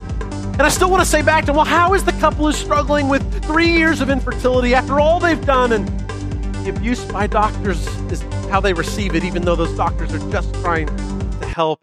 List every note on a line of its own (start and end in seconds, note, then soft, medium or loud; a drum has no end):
0.00 9.41 G2 medium
0.00 11.53 D4 medium
0.00 11.53 G4 medium
0.00 3.06 F5 medium
0.09 kick loud
0.09 closed hi-hat medium
0.21 0.28 G1 medium
0.21 0.27 G3 loud
0.21 cross-stick medium
0.21 closed hi-hat medium
0.31 0.39 G1 medium
0.31 0.39 D4 loud
0.31 open hi-hat loud
0.43 0.50 G1 medium
0.43 0.47 G3 medium
0.43 closed hi-hat medium
0.54 0.58 G3 medium
0.54 kick loud
0.54 closed hi-hat medium
0.65 0.72 G1 medium
0.65 closed hi-hat medium
0.76 0.83 G1 loud
0.76 0.80 G4 loud
0.76 kick medium
0.76 cross-stick medium
0.76 open hi-hat loud
0.87 0.94 G1 loud
0.87 closed hi-hat medium
0.98 kick loud
0.98 closed hi-hat medium
1.10 1.16 G1 medium
1.10 1.16 G3 loud
1.10 closed hi-hat medium
1.20 1.28 G2 loud
1.20 1.28 D4 loud
1.20 open hi-hat loud
1.32 1.39 G1 medium
1.32 1.36 G3 medium
1.32 closed hi-hat medium
1.43 1.47 G3 medium
1.43 kick loud
1.43 open hi-hat medium
1.54 1.61 G1 medium
1.54 closed hi-hat medium
1.65 1.72 G1 medium
1.65 1.69 G4 loud
1.65 open hi-hat loud
1.76 1.83 G2 loud
1.76 cross-stick medium
1.76 closed hi-hat medium
1.87 kick loud
1.87 closed hi-hat medium
1.99 2.05 G1 medium
1.99 2.05 G3 loud
1.99 cross-stick medium
1.99 closed hi-hat medium
2.09 2.17 G1 loud
2.09 2.16 D4 loud
2.09 open hi-hat loud
2.21 2.28 G1 medium
2.21 2.25 G3 medium
2.21 closed hi-hat medium
2.31 2.36 G3 medium
2.31 kick loud
2.31 closed hi-hat medium
2.43 2.50 G1 medium
2.43 closed hi-hat medium
2.54 2.61 G1 loud
2.54 2.58 G4 loud
2.54 cross-stick medium
2.54 open hi-hat loud
2.65 2.72 G1 loud
2.65 closed hi-hat medium
2.76 kick loud
2.76 closed hi-hat medium
2.87 2.94 G1 medium
2.87 2.94 G3 loud
2.87 closed hi-hat medium
2.98 3.06 G2 loud
2.98 3.05 D4 loud
2.98 open hi-hat loud
3.03 6.61 G5 medium
3.10 3.17 G1 medium
3.10 3.16 G3 medium
3.10 closed hi-hat medium
3.20 3.25 G3 medium
3.20 kick loud
3.20 closed hi-hat medium
3.32 3.39 G1 medium
3.32 closed hi-hat medium
3.43 3.50 G1 medium
3.43 3.47 G4 loud
3.43 open hi-hat loud
3.54 3.61 F1 medium
3.54 cross-stick medium
3.54 closed hi-hat medium
3.65 kick loud
3.65 closed hi-hat medium
3.76 3.83 G1 medium
3.76 3.83 G3 loud
3.76 cross-stick medium
3.76 closed hi-hat medium
3.87 3.94 G1 loud
3.87 3.94 D4 loud
3.87 open hi-hat loud
3.98 4.05 G1 medium
3.98 4.05 G3 medium
3.98 closed hi-hat medium
4.09 4.14 G3 medium
4.09 kick loud
4.09 closed hi-hat medium
4.21 4.28 G1 medium
4.21 closed hi-hat medium
4.32 4.39 G1 loud
4.32 4.36 G4 loud
4.32 kick medium
4.32 cross-stick medium
4.32 open hi-hat loud
4.43 4.50 G1 loud
4.43 closed hi-hat medium
4.54 kick loud
4.54 closed hi-hat medium
4.65 4.72 G1 medium
4.65 4.72 G3 loud
4.65 closed hi-hat medium
4.76 4.83 G2 loud
4.76 4.83 D4 loud
4.76 open hi-hat loud
4.87 4.94 G1 medium
4.87 4.94 G3 medium
4.87 closed hi-hat medium
4.98 5.02 G3 medium
4.98 kick loud
4.98 open hi-hat medium
5.10 5.16 G1 medium
5.10 closed hi-hat medium
5.20 5.28 G1 loud
5.20 5.25 G4 loud
5.20 open hi-hat loud
5.32 5.39 F1 medium
5.32 cross-stick medium
5.32 closed hi-hat medium
5.43 kick loud
5.43 closed hi-hat medium
5.54 5.61 G1 medium
5.54 5.61 G3 loud
5.54 cross-stick medium
5.54 closed hi-hat medium
5.65 5.72 G1 loud
5.65 5.72 D4 loud
5.65 open hi-hat loud
5.76 5.83 G1 medium
5.76 5.83 G3 medium
5.76 closed hi-hat medium
5.87 5.91 G3 medium
5.87 kick loud
5.87 closed hi-hat medium
5.99 6.05 G1 medium
5.99 closed hi-hat medium
6.09 6.17 G1 medium
6.09 6.14 G4 loud
6.09 cross-stick medium
6.09 open hi-hat loud
6.21 6.28 G1 loud
6.21 closed hi-hat medium
6.31 kick loud
6.31 closed hi-hat medium
6.43 6.50 G1 medium
6.43 6.50 G3 loud
6.43 closed hi-hat medium
6.54 6.61 G2 loud
6.54 6.61 D4 loud
6.54 open hi-hat loud
6.59 10.17 C5 medium
6.65 6.72 G1 medium
6.65 6.72 G3 medium
6.65 closed hi-hat medium
6.76 6.80 G3 medium
6.76 kick loud
6.76 closed hi-hat medium
6.87 6.94 G1 medium
6.87 closed hi-hat medium
6.98 7.06 G1 medium
6.98 7.02 G4 loud
6.98 open hi-hat loud
7.10 7.17 F1 medium
7.10 cross-stick medium
7.10 closed hi-hat medium
7.20 kick loud
7.20 closed hi-hat medium
7.32 7.39 G1 medium
7.32 7.39 G3 loud
7.32 cross-stick medium
7.32 closed hi-hat medium
7.43 7.50 G1 medium
7.43 7.50 D4 loud
7.43 open hi-hat loud
7.54 7.61 G1 medium
7.54 7.61 G3 medium
7.54 closed hi-hat medium
7.65 7.69 G3 medium
7.65 kick loud
7.65 closed hi-hat medium
7.76 7.83 G1 medium
7.76 closed hi-hat medium
7.87 7.94 G1 loud
7.87 7.91 G4 loud
7.87 kick medium
7.87 cross-stick medium
7.87 open hi-hat loud
7.99 8.05 G1 loud
7.99 closed hi-hat medium
8.09 kick loud
8.09 closed hi-hat medium
8.21 8.28 G1 medium
8.21 8.27 G3 loud
8.21 closed hi-hat medium
8.32 8.39 G2 loud
8.32 8.39 D4 loud
8.32 open hi-hat loud
8.43 8.50 G1 medium
8.43 8.50 G3 medium
8.43 closed hi-hat medium
8.54 8.58 G3 medium
8.54 kick loud
8.54 open hi-hat medium
8.65 8.72 F1 medium
8.65 closed hi-hat medium
8.76 8.83 G1 medium
8.76 8.80 G4 loud
8.76 open hi-hat loud
8.87 8.94 G1 medium
8.87 cross-stick medium
8.87 closed hi-hat medium
8.98 kick loud
8.98 closed hi-hat medium
9.10 9.16 G#1 medium
9.10 9.16 G3 loud
9.10 cross-stick medium
9.10 closed hi-hat medium
9.20 9.28 G1 loud
9.20 9.28 D4 loud
9.20 open hi-hat loud
9.32 9.39 G1 medium
9.32 9.39 G3 medium
9.32 closed hi-hat medium
9.43 11.53 G2 medium
9.43 9.47 G3 medium
9.43 kick loud
9.43 closed hi-hat medium
9.54 9.61 G1 medium
9.54 closed hi-hat medium
9.65 9.72 G1 loud
9.65 9.69 G4 loud
9.65 cross-stick medium
9.65 open hi-hat loud
9.76 9.83 G1 loud
9.76 closed hi-hat medium
9.87 kick loud
9.87 closed hi-hat medium
9.99 10.05 G1 medium
9.99 10.05 G3 loud
9.99 closed hi-hat medium
10.09 10.17 G2 loud
10.09 10.17 D4 loud
10.09 open hi-hat loud
10.14 11.53 G5 medium
10.21 10.28 G1 medium
10.21 10.28 G3 medium
10.21 closed hi-hat medium
10.31 10.36 G3 medium
10.31 kick loud
10.31 closed hi-hat medium
10.43 10.50 G1 medium
10.43 closed hi-hat medium
10.54 10.61 G1 medium
10.54 10.58 G4 loud
10.54 open hi-hat loud
10.65 10.72 F1 medium
10.65 cross-stick medium
10.65 closed hi-hat medium
10.76 kick loud
10.76 closed hi-hat medium
10.87 10.94 G1 medium
10.87 10.94 G3 loud
10.87 cross-stick medium
10.87 closed hi-hat medium
10.98 11.05 G1 loud
10.98 11.05 D4 loud
10.98 open hi-hat loud
11.10 11.16 G1 medium
11.10 11.16 G3 medium
11.10 closed hi-hat medium
11.20 11.25 G3 medium
11.20 kick loud
11.20 closed hi-hat medium
11.32 11.39 G1 medium
11.32 closed hi-hat medium
11.43 11.50 G1 loud
11.43 11.47 G4 loud
11.43 kick medium
11.43 cross-stick medium
11.43 open hi-hat loud